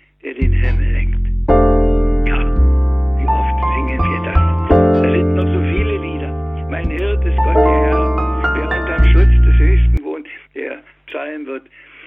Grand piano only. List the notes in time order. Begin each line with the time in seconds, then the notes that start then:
1.48 A3 D4 G4 C5 F5
3.28 A5
3.63 C6
3.99 D6
4.35 E6
4.69 A3 D4 G4 C5 F5
7.38 A5
7.55 D#4 A4 F5
7.66 C6
7.92 D6
8.18 D#6
8.44 F6
8.71 A6